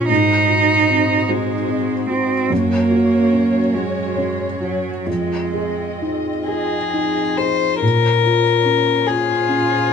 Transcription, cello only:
0.09 1.30 D#4 medium
1.28 2.09 G#3 medium
2.10 2.53 C4 medium
2.52 3.77 A#3 medium
3.75 4.62 G#3 medium
4.62 5.07 F#3 soft
5.06 6.48 G#3 medium
9.06 9.93 F4 medium

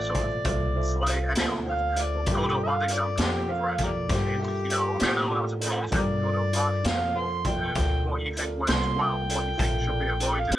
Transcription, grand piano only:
0.13 0.37 F4 medium
0.13 0.37 A4 medium
0.13 0.37 C5 medium
0.13 0.37 E5 medium
0.44 0.68 F4 medium
0.44 0.68 A4 medium
0.44 0.68 C5 medium
0.44 0.68 E5 medium
0.75 0.98 F4 medium
0.75 0.98 A4 medium
0.75 0.99 C5 medium
0.75 0.99 E5 medium
1.07 1.29 F4 medium
1.07 1.30 A4 medium
1.07 1.30 C5 medium
1.07 1.30 F5 medium
1.37 1.60 F4 medium
1.37 1.60 A4 medium
1.37 1.60 C5 medium
1.37 1.60 E5 medium
1.66 1.89 F4 soft
1.66 1.90 A4 soft
1.66 1.90 C5 soft
1.66 1.90 G5 medium
1.96 2.19 F4 soft
1.96 2.20 A4 soft
1.96 2.20 C5 soft
1.96 2.20 E5 medium
2.26 2.50 F4 medium
2.26 2.50 A4 medium
2.26 2.50 A#4 medium
2.26 2.50 D5 medium
2.55 2.80 F4 soft
2.55 2.80 A4 soft
2.55 2.80 A#4 soft
2.55 2.80 D5 medium
2.87 3.11 F4 soft
2.87 3.11 A4 soft
2.87 3.11 A#4 soft
2.87 3.11 D5 medium
3.18 3.41 F4 medium
3.18 3.42 A#4 soft
3.18 3.42 D5 medium
3.47 3.71 F4 medium
3.47 3.72 A4 soft
3.47 3.71 A#4 soft
3.47 3.72 C5 medium
3.79 4.02 F4 medium
3.79 4.02 A4 soft
3.79 4.03 A#4 soft
3.79 4.03 D5 medium
4.08 4.32 F4 medium
4.08 4.33 A4 soft
4.08 4.33 A#4 soft
4.08 4.33 C5 medium
4.38 4.62 F4 soft
4.38 4.63 A4 soft
4.38 4.63 A#4 soft
4.38 4.63 E5 medium
4.69 4.93 F4 soft
4.69 4.93 A4 soft
4.69 4.94 A#4 soft
4.69 4.94 D5 medium
4.99 5.23 F4 medium
4.99 5.23 A4 soft
4.99 5.24 A#4 medium
4.99 5.24 D5 medium
5.29 5.54 F4 medium
5.29 5.54 A4 medium
5.29 5.54 A#4 medium
5.29 5.54 D5 medium
5.60 5.84 F4 medium
5.60 5.85 A4 medium
5.60 5.85 A#4 medium
5.60 5.85 D5 medium
5.90 6.15 F4 medium
5.90 6.15 A4 medium
5.90 6.15 A#4 medium
5.90 6.15 D5 medium
6.23 6.46 F4 soft
6.23 6.47 A4 soft
6.23 6.47 A#4 soft
6.23 6.46 D5 medium
6.53 6.76 F4 soft
6.53 6.77 A4 soft
6.53 6.77 A#4 soft
6.53 6.77 D5 medium
6.83 7.07 F4 medium
6.83 7.07 A4 soft
6.83 7.07 A#4 soft
6.83 7.08 D5 medium
7.14 7.38 F4 soft
7.14 7.38 A4 soft
7.14 7.38 A#4 soft
7.14 7.38 C5 medium
7.44 7.68 F4 medium
7.44 7.68 A4 soft
7.44 7.69 A#4 soft
7.44 7.69 E5 medium
7.76 7.99 F4 medium
7.76 8.00 A4 soft
7.76 7.99 A#4 soft
7.76 8.00 D5 medium
8.07 8.30 F4 soft
8.07 8.30 A4 soft
8.07 8.31 A#4 soft
8.07 8.31 D5 medium
8.37 8.60 F4 medium
8.37 8.60 A4 medium
8.37 8.60 A#4 medium
8.37 8.61 D5 medium
8.67 8.91 F4 medium
8.67 8.90 A4 soft
8.67 8.91 A#4 soft
8.67 8.91 D5 medium
8.98 9.21 F4 medium
8.98 9.21 A4 soft
8.98 9.21 A#4 soft
8.98 9.22 E5 medium
9.29 9.52 F4 medium
9.29 9.52 A4 soft
9.29 9.52 A#4 medium
9.29 9.53 D5 medium
9.57 9.81 F4 medium
9.57 9.81 A4 medium
9.57 9.82 A#4 medium
9.57 9.82 E5 medium
9.88 10.12 F4 medium
9.88 10.12 A4 medium
9.88 10.12 A#4 medium
9.88 10.12 D5 medium
10.20 10.43 F4 soft
10.20 10.43 A4 soft
10.20 10.43 A#4 soft
10.20 10.44 D5 medium
10.51 10.55 F4 medium
10.51 10.55 A4 soft

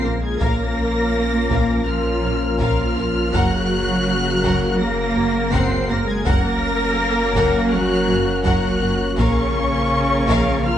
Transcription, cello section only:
0.04 0.23 A#3 medium
0.23 0.41 G#3 medium
0.41 1.84 A#3 medium
1.87 2.59 F3 medium
2.60 3.32 F3 medium
3.34 4.80 F#3 loud
4.80 5.53 A#3 loud
5.53 5.90 C4 medium
5.90 6.09 A#3 medium
6.08 6.26 G#3 medium
6.26 7.70 A#3 loud
7.73 8.45 F#3 loud
8.46 9.18 F#3 medium
9.19 10.63 C#3 loud
10.65 10.78 F3 loud

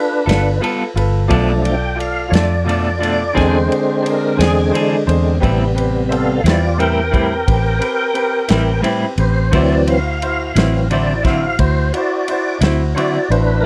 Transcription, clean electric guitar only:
0.26 0.49 B3 medium
0.26 0.48 F4 medium
0.26 0.47 A4 medium
0.62 0.82 G3 medium
0.62 0.83 B3 medium
0.62 0.83 F4 medium
0.62 0.84 A4 medium
1.29 1.50 B2 medium
1.29 1.51 F3 medium
1.29 1.51 A3 medium
1.29 1.51 D4 medium
2.33 2.55 F3 soft
2.33 2.55 A3 medium
2.33 2.54 D4 medium
2.66 2.87 B2 medium
2.66 2.88 F3 medium
2.66 2.88 A3 medium
2.66 2.89 D4 medium
3.00 3.23 B2 medium
3.00 3.22 F3 medium
3.00 3.22 A3 medium
3.00 3.22 D4 medium
3.35 3.56 E3 medium
3.35 3.56 C4 medium
3.35 3.56 D4 loud
3.35 3.57 G#4 medium
4.39 4.61 C4 soft
4.39 4.60 D4 medium
4.39 4.59 G#4 medium
4.74 4.94 E3 medium
4.74 4.94 C4 medium
4.74 4.95 D4 medium
4.74 4.95 G#4 medium
5.42 5.63 A2 medium
5.42 5.63 G3 medium
5.42 5.63 C4 medium
5.42 5.63 E4 medium
6.44 6.67 G3 soft
6.44 6.66 C4 medium
6.44 6.65 E4 medium
6.78 6.99 A2 medium
6.78 6.99 G3 medium
6.78 7.00 C4 medium
6.78 7.00 E4 medium
7.11 7.34 A2 medium
7.11 7.34 G3 medium
7.11 7.33 C4 medium
7.11 7.33 E4 medium
8.48 8.72 G3 medium
8.48 8.71 C4 medium
8.48 8.70 E4 medium
8.81 9.04 A2 medium
8.81 9.04 G3 medium
8.81 9.05 C4 medium
8.81 9.05 E4 medium
9.51 9.73 D3 medium
9.51 9.73 F#3 medium
9.51 9.74 C4 medium
9.51 9.74 E4 medium
10.55 10.78 F#3 medium
10.55 10.77 C4 medium
10.55 10.76 E4 medium
10.90 11.11 D3 medium
10.90 11.12 F#3 medium
10.90 11.12 C4 medium
10.90 11.12 E4 medium
11.23 11.46 D3 medium
11.23 11.45 F#3 medium
11.23 11.45 C4 medium
11.23 11.45 E4 medium
12.61 12.83 F#3 medium
12.61 12.83 C4 medium
12.61 12.82 E4 medium
12.96 13.17 D3 medium
12.96 13.17 F#3 medium
12.96 13.18 C4 medium
12.96 13.18 E4 medium

